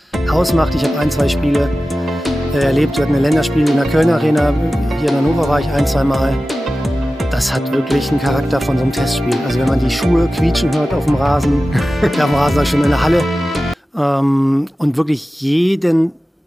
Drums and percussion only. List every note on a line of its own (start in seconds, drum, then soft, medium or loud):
0.14 kick loud
0.14 closed hi-hat medium
0.49 kick medium
0.49 closed hi-hat medium
0.84 snare loud
0.84 closed hi-hat medium
1.20 kick medium
1.20 closed hi-hat medium
1.55 kick medium
1.55 closed hi-hat medium
1.90 closed hi-hat medium
2.25 snare loud
2.25 closed hi-hat medium
2.61 closed hi-hat medium
2.96 closed hi-hat medium
3.32 closed hi-hat medium
3.67 snare loud
3.67 closed hi-hat loud
4.02 closed hi-hat medium
4.37 kick medium
4.37 closed hi-hat medium
4.73 kick medium
4.73 closed hi-hat medium
5.08 snare loud
5.08 closed hi-hat medium
5.43 closed hi-hat medium
5.79 kick loud
5.79 closed hi-hat medium
6.14 kick medium
6.14 closed hi-hat medium
6.49 snare loud
6.49 closed hi-hat loud
6.85 kick medium
6.85 closed hi-hat medium
7.20 kick medium
7.20 closed hi-hat medium
7.55 closed hi-hat medium
7.90 snare loud
7.90 closed hi-hat medium
8.26 closed hi-hat medium
8.61 closed hi-hat medium
8.97 closed hi-hat medium
9.32 snare loud
9.32 closed hi-hat loud
9.67 kick medium
9.67 closed hi-hat medium
10.03 kick medium
10.03 closed hi-hat medium
10.38 kick medium
10.38 closed hi-hat medium
10.73 snare medium
10.73 closed hi-hat medium
11.08 closed hi-hat medium
11.08 mid tom medium
11.25 floor tom medium
11.43 kick loud
11.43 closed hi-hat medium
11.78 kick medium
11.78 closed hi-hat medium
12.13 snare medium
12.13 closed hi-hat loud
12.48 kick medium
12.48 closed hi-hat medium
12.84 kick medium
12.84 closed hi-hat medium
13.20 closed hi-hat medium
13.55 snare loud
13.55 closed hi-hat medium